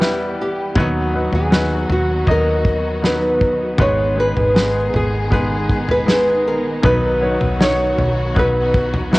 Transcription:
Already playing: E2 E3 G3 B3 E4 G4 B4
0.00 G3 B3 E4 B4, snare
0.38 C#2 G4
0.76 D#2 D#3 F#3 B3 D#4 F#4 B4, kick, floor tom
0.80 F#4
1.14 F#3 B3 D#4 B4
1.32 D#2 G#4, floor tom
1.51 F#3 B3 D#4 B4, snare
1.89 D#2 F#4, floor tom
2.27 D#2 F#3 B3 D#4 D#5, kick, floor tom
2.31 A#4
2.65 kick
3.02 F#3 B3 D#4 B4, snare
3.41 kick
3.78 G#1 G#2 G#3 B3 D#4 G#4 B4 C#5, kick, floor tom
4.16 G#3 B3 D#4 G#4
4.20 B4
4.36 G#1, floor tom
4.54 G#3 B3 D#4 B4, snare
4.93 G#1 G#4, floor tom
5.30 G#3 B3 D#4 G#4 B4, kick, floor tom
5.69 kick
5.89 B4, floor tom
6.06 G#3 B3 D#4 G#4, snare
6.46 A#1 A#4
6.83 B1 B2 F#3 B3 D#4 F#4 B4, kick, floor tom
7.21 F#3 B3 D#4 C#5
7.41 B1, floor tom
7.59 F#3 B3 D#4 C#5, snare
7.64 C#5
7.98 B1, floor tom
8.35 B1 F#3 B3 D#4 B4, kick, floor tom
8.39 B4
8.74 kick
8.94 floor tom
9.12 F#3 B3 D#4 F#4 B4, snare

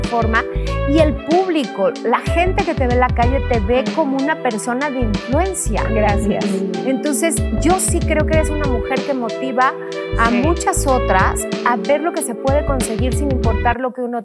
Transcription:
Already playing: E3 E4 G4 B4
0.03 D5, snare, closed hi-hat
0.22 kick
0.35 E4 G4 B4, closed hi-hat
0.55 G#1
0.67 A1 A3 C#4 C#5, closed hi-hat
0.98 kick, closed hi-hat
1.17 E5
1.31 snare, closed hi-hat
1.63 G5, closed hi-hat
1.96 closed hi-hat
2.26 E5, kick, closed hi-hat
2.47 G1
2.59 snare, closed hi-hat
2.78 kick
2.90 kick, closed hi-hat
3.09 kick
3.22 E1 E3 E4 B4, kick, closed hi-hat
3.53 kick, closed hi-hat
3.73 D5
3.86 snare, closed hi-hat
4.19 E5, closed hi-hat
4.51 closed hi-hat
4.81 D5, closed hi-hat
5.02 G1
5.14 D5, snare, closed hi-hat
5.33 kick
5.46 closed hi-hat
5.66 G#1
5.76 A1 A3 C#4 E4 G4 C#5, closed hi-hat
6.09 A3 E4 G4, kick, closed hi-hat
6.13 G#4
6.19 A4
6.29 E5
6.41 snare, closed hi-hat
6.74 G5, snare, closed hi-hat
7.06 closed hi-hat
7.37 E5, kick, closed hi-hat
7.57 G1
7.70 snare, closed hi-hat
7.88 kick
8.01 A3 E4 G4 C#5, kick, closed hi-hat
8.20 kick
8.31 E1 E3 E4 G4 B4, kick, closed hi-hat
8.64 E4 G4, kick, closed hi-hat
8.68 B4
8.84 D5
8.97 snare, closed hi-hat
9.28 E5, closed hi-hat
9.61 closed hi-hat
9.92 D5, closed hi-hat
10.12 G1
10.24 D5, snare, closed hi-hat
10.43 kick
10.56 E4 G4 B4, closed hi-hat
10.76 G#1
10.87 A1 A3 C#4 E4 G4 C#5, closed hi-hat
11.19 A3 E4 G4, kick, closed hi-hat
11.24 G#4
11.30 A4
11.39 E5
11.52 snare, closed hi-hat
11.84 G5, closed hi-hat
12.17 closed hi-hat
12.47 E5, kick, closed hi-hat
12.68 G1
12.80 snare, closed hi-hat
12.99 kick
13.11 A3 E4 G4 C#5, kick, closed hi-hat
13.31 kick
13.42 E1 E3 E4 G4 B4, kick, closed hi-hat

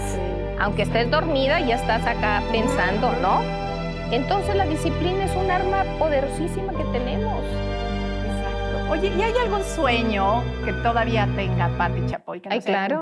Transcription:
Already playing: G1 G2 D4 G4 A#4 D5 G5
0.29 G2
0.66 E1 E2 D4 G4 B4 D5 E6
1.05 E2
1.42 E2 G5 B6
1.81 E2
2.18 E2 A5
2.55 E2 B4 B5
2.93 E2 G5
3.31 E2
3.69 E1 E2 D4 G4 B4 D5 E5
4.06 E2
4.45 E2 D5
4.84 E2
5.23 E2 G5
5.61 E2
5.99 E2
6.37 E2
6.74 G1 G2 D4 A#4 C5 C6 D6 G6
7.12 G2
7.50 G2 F5
7.90 G2
8.28 G2 D4 A#4 G5
8.68 G2
9.06 G2 E5
9.45 G2
9.83 B1 B2 B3 F#4 A4 B4 E5 D#6
10.25 B2
10.63 B2 B3 A4 D#5 F#6
11.06 B2
11.45 B2
11.85 B2

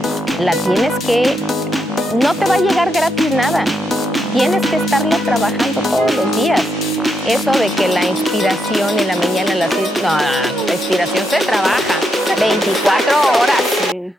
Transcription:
Already playing: G#3 D#4 B4
0.04 G#1 B3 D#4 G#4 B4, open hi-hat
0.17 closed hi-hat
0.28 F#1, snare, closed hi-hat
0.52 G#1 B4, open hi-hat
0.65 B4, closed hi-hat
0.76 G#1 B4, snare, closed hi-hat
0.89 B4
1.01 G#1, open hi-hat
1.14 closed hi-hat
1.25 snare, closed hi-hat
1.38 G#1, closed hi-hat
1.49 B3 D#4 G#4 B4, open hi-hat
1.62 closed hi-hat
1.73 snare, closed hi-hat
1.86 G#1
1.97 B3 D#4 G#4 B4 D#5, open hi-hat
2.11 closed hi-hat
2.22 snare, open hi-hat
2.35 G#1
2.46 B4, open hi-hat
2.59 closed hi-hat
2.70 snare, closed hi-hat
2.94 open hi-hat
3.07 closed hi-hat
3.18 snare, closed hi-hat
3.31 G#1, closed hi-hat
3.43 open hi-hat
3.56 closed hi-hat
3.67 G#1, snare, closed hi-hat
3.91 G#1 B3 D#4 G#4 B4, open hi-hat
4.04 closed hi-hat
4.15 F#1, snare, closed hi-hat
4.39 G#1 B4, open hi-hat
4.52 B4, closed hi-hat
4.63 G#1 B4, snare, closed hi-hat
4.77 B4
4.88 G#1, open hi-hat
5.01 closed hi-hat
5.12 B4, snare, closed hi-hat
5.25 G#1 B4, closed hi-hat
5.36 open hi-hat
5.49 closed hi-hat
5.60 snare, closed hi-hat
5.73 G#1, closed hi-hat
5.84 B3 D#4 G#4 B4, open hi-hat
5.98 G#4, closed hi-hat
6.09 snare, open hi-hat
6.22 G#1, closed hi-hat
6.33 open hi-hat
6.46 G#1, closed hi-hat
6.57 snare, closed hi-hat
6.81 open hi-hat
6.94 G#1, closed hi-hat
7.05 G#1, snare, closed hi-hat
7.19 closed hi-hat
7.30 G#1, open hi-hat
7.43 G#1, closed hi-hat
7.54 G#1 C#5, snare, closed hi-hat, tambourine, riser
7.67 tambourine
7.78 G#1 B3 D#4 G#4 B4, snare, open hi-hat
7.91 closed hi-hat, tambourine
8.02 F#1, snare, closed hi-hat, tambourine
8.16 tambourine
8.26 G#1 B4, snare, open hi-hat
8.39 B4, closed hi-hat, tambourine
8.50 G#1 B4, snare, closed hi-hat, tambourine
8.64 B4, tambourine
8.75 G#1, snare, open hi-hat
8.88 closed hi-hat, tambourine
8.99 snare, closed hi-hat, tambourine
9.12 G#1, closed hi-hat, tambourine
9.23 B3 D#4 G#4 B4, snare, open hi-hat
9.36 closed hi-hat, tambourine
9.47 snare, closed hi-hat, tambourine
9.60 G#1, tambourine
9.71 B3 D#4 G#4 B4 D#5, snare, open hi-hat
9.85 closed hi-hat, tambourine
9.96 snare, open hi-hat, tambourine
10.09 G#1, tambourine
10.20 B4, snare, open hi-hat
10.33 closed hi-hat, tambourine
10.44 snare, closed hi-hat, tambourine
10.58 tambourine
10.68 snare, open hi-hat
10.81 closed hi-hat, tambourine
10.93 snare, closed hi-hat, tambourine
11.06 G#1, closed hi-hat, tambourine
11.17 snare, open hi-hat
11.30 closed hi-hat, tambourine
11.41 G#1, snare, closed hi-hat, tambourine
11.54 snare, tambourine
11.65 G#1 B3 D#4 G#4 B4, snare, open hi-hat
11.78 snare, tambourine
11.89 F#1, snare, closed hi-hat, tambourine
12.02 snare, tambourine
12.13 G#1 B4, snare, open hi-hat
12.27 B4, snare, tambourine
12.38 G#1 B4, snare, closed hi-hat, tambourine
12.51 B4, snare, tambourine
12.62 G#1, snare, open hi-hat
12.75 snare, closed hi-hat, tambourine
12.86 B4, snare, closed hi-hat, tambourine
12.99 G#1 B4, snare, closed hi-hat, tambourine
13.10 snare, open hi-hat
13.23 snare, tambourine
13.34 snare, closed hi-hat, tambourine
13.41 snare
13.48 G#1, snare, closed hi-hat, tambourine
13.53 snare
13.59 B3 D#4 G#4 B4, snare, open hi-hat
13.65 snare
13.72 G#4, snare, closed hi-hat, tambourine
13.77 snare
13.83 snare, open hi-hat, tambourine

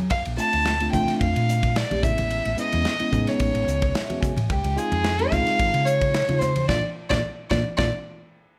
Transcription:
0.10 A#1 F5, kick, ride
0.25 A#1, ride
0.37 A3 C4 D4 F4 A5, hi-hat pedal
0.53 D2, ride
0.65 snare, ride
0.80 A3 C4 D4 F4, ride
0.92 A#1 A3 C4 D4 F4 G5, kick, hi-hat pedal, high conga, low conga
1.08 muted fingered electric bass stroke, snare, ride
1.21 F2 F5, kick, ride
1.36 A#2, ride
1.49 hi-hat pedal
1.63 kick, ride
1.76 D5, snare, ride
1.91 A#1 A3 C4 D4 G4, ride, high conga
2.02 A1 G#3 B3 C#4 E4 E5, kick, hi-hat pedal, low conga
2.18 ride, high conga
2.31 ride
2.45 A1, ride
2.57 G#3 B3 C#4 E4 D#5, hi-hat pedal
2.72 E2, ride, high conga
2.85 snare, ride
2.99 G#3 B3 C#4 E4, muted fingered electric bass stroke, ride
3.12 A2 G#3 B3 C#4 D#4, kick, hi-hat pedal, high conga, low conga
3.27 C#5, snare, ride
3.40 A1, kick, ride
3.55 A1, ride
3.67 C#2, hi-hat pedal
3.82 kick, ride
3.95 E5, snare, ride
4.09 G#3 B3 C#4 F#4, ride, high conga
4.21 G#5, kick, hi-hat pedal, low conga
4.36 A2 C#4 E4, ride, high conga
4.50 C#2 G4, kick, ride
4.64 C#2, ride
4.76 G#3 C4 D#4 F4 G#4, hi-hat pedal
4.92 F2, ride, high conga
5.04 snare, ride
5.19 G#3 C4 D#4 G4, ride
5.31 C#2 G#3 C4 D#4 F4 F5, kick, snare, hi-hat pedal, high conga, low conga
5.47 snare, ride
5.59 G#1, kick, ride
5.74 C#3, ride
5.85 C#5, hi-hat pedal
6.01 kick, ride
6.14 snare, ride
6.28 C#3 G#3 C4 D#4 F4, ride, high conga
6.38 C5, snare, hi-hat pedal, low conga
6.56 D#4 G4, ride, high conga
6.68 A#1 A#3 D4 F4 D5, kick, snare, high conga
7.09 A#1 A#3 D4 F4 D5, kick, snare, high conga
7.50 A#1 A#3 D4 F4 D5, kick, snare, high conga
7.77 A#1 A#3 D4 F4 D5, kick, snare, high conga

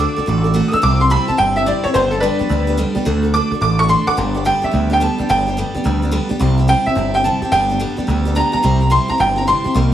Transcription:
Already playing: D6
0.00 D3 A3 D4 F#4 A4
0.16 D4 F#4 A4, muted picked electric bass stroke
0.26 A1 A3 D4 F#4 A4
0.44 D4 F#4 A4
0.54 D3 A3 D4 F#4 A4
0.68 A4 D#6
0.73 D4 F#4 E6, muted picked electric bass stroke
0.82 C2 C3 G3 C4 E4 G4 D6
1.00 C4 E4 G4 C6
1.10 C3 G3 C4 E4 G4 B5
1.28 C4 E4 G4 A5, muted picked electric bass stroke
1.37 G1 G3 C4 E4 G4 G5
1.56 C4 E4 G4 E5
1.66 C3 G3 C4 E4 G4 D5
1.84 C4 E4 G4 C#5, muted picked electric bass stroke
1.94 G1 G2 D3 G3 B3 D4 G4 C5
2.10 B3 D4 G4 A4
2.15 G3
2.20 G2 D3 G3 B3 D4 G4 B4
2.39 G3 B3 D4 G4, muted picked electric bass stroke
2.49 D2 G3 B3 D4 G4
2.67 G3 B3 D4 G4
2.77 G2 D3 G3 B3 D4 G4
2.95 G3 B3 D4 G4, muted picked electric bass stroke
3.05 D2 D3 A3 D4 F#4 A4
3.23 D4 F#4 A4
3.34 D3 A3 D4 F#4 A4 D6
3.52 D4 F#4 A4, muted picked electric bass stroke
3.61 A1 A3 D4 F#4 A4 D6
3.79 D4 F#4 A4 C#6
3.89 D3 A3 D4 F#4 A4 C6
4.07 D4 F#4 A4 F#5 D6, muted picked electric bass stroke
4.17 G1 G2 D3 G3 B3 D4 G4
4.34 G3 B3 D4 G4
4.45 G2 D3 G3 B3 D4 G4 G5
4.62 G3 B3 D4 G4 E5, muted picked electric bass stroke
4.71 D2 G3 B3 D4 G4
4.90 G3 B3 D4 G4 G5
5.00 G2 D3 G3 B3 D4 G4 A5
5.18 G3 B3 D4 G4, muted picked electric bass stroke
5.29 G1 G2 D3 G3 B3 D4 G4 G5
5.47 G3 B3 D4 G4
5.57 G2 D3 G3 B3 D4 G4
5.74 G3 B3 D4 G4, muted picked electric bass stroke
5.84 D2 G3 B3 D4 G4
6.02 G3 B3 D4 G4
6.11 G2 D3 G3 B3 D4 G4
6.29 G3 B3 D4 G4, muted picked electric bass stroke
6.39 C2 C3 G3 C4 E4 G4
6.58 C4 E4 G4
6.68 C3 G3 C4 E4 G4 G5
6.86 C4 E4 G4 E5, muted picked electric bass stroke
6.95 G1 G3 C4 E4 G4
7.14 C4 E4 G4 G5
7.24 C3 G3 C4 E4 G4 A5
7.42 C4 E4 G4, muted picked electric bass stroke
7.52 G1 G2 D3 G3 B3 D4 G4 G5
7.69 G3 B3 D4 G4
7.79 G2 D3 G3 B3 D4 G4
7.97 G3 B3 D4 G4, muted picked electric bass stroke
8.07 D2 G3 B3 D4 G4
8.25 G3 B3 D4 G4
8.35 G2 D3 G3 B3 D4 G4 A#5
8.52 G3 B3 D4 G4 A#5, muted picked electric bass stroke
8.63 C2 C3 G3 C4 E4 G4
8.80 C4 E4 G4
8.90 C3 G3 C4 E4 G4 C6
9.08 C4 E4 G4 A#5, muted picked electric bass stroke
9.18 G1 G3 C4 E4 G4 G5
9.36 C4 E4 G4 A#5
9.47 C3 G3 C4 E4 G4 C6
9.64 C4 E4 G4, muted picked electric bass stroke
9.74 C2 C3 G3 A#3 D#4 G4

